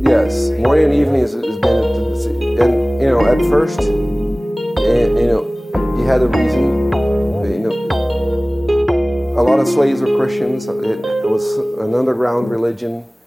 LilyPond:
<<
  \new Staff \with { instrumentName = "Synth keys" } { \time 4/4 \key f \minor \tempo 4 = 153 ees'8 f'4 aes'2 bes'8 | c''8 bes'4. aes'8 f'4. | ees'8 f'4 aes'2 bes'8 | c''8 aes'2.~ aes'8 |
ees'8 f'4 aes'2 bes'8 | c''8 bes'4. aes'8 f'4. | ees'8 f'4 aes'2 bes'8 | c''8 aes'2.~ aes'8 | }
  \new Staff \with { instrumentName = "Harp" } { \clef bass \time 4/4 \key f \minor r1 | r1 | <ees f aes c' f'>1~ | <ees f aes c' f'>2~ <ees f aes c' f'>8 <ees f aes c' f'>4. |
<des f aes bes f'>1~ | <des f aes bes f'>1 | <c aes ees' f'>1~ | <c aes ees' f'>2.~ <c aes ees' f'>8 <c aes ees' f'>8 | }
  \new Staff \with { instrumentName = "808-style bass" } { \clef bass \time 4/4 \key f \minor des,4. des,4 aes,16 des,16 r4 | des,2~ des,8 des,4. | f,,8 aes,,16 f,,16 r8 f,,4. r4 | f,,4 ges,,16 f,,16 r4 f,,8. aes,,8. |
des,4. des,4 aes,16 des,16 r4 | des,2~ des,8 des,4. | r1 | r1 | }
>>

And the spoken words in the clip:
Yes, morning and evening has, has been, a- and you know, at first, eh, you know, he had a reason. You know, a lot of slaves were Christians. It was an underground religion,